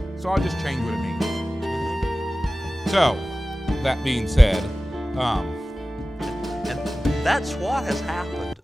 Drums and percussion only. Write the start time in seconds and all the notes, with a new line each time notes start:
0.37 kick, floor tom
0.99 floor tom
1.20 snare
1.82 floor tom
2.03 kick
2.44 kick
2.64 floor tom
2.86 snare
3.06 floor tom
3.68 kick, floor tom
4.31 floor tom
4.52 snare
5.14 floor tom
5.36 kick
5.98 floor tom
6.21 snare
6.43 snare
6.64 snare
6.85 snare
7.05 kick, floor tom, crash
7.90 snare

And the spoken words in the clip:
So i'll just change what it means. Mm-hmm. so that being said um, and, and that's what has happened.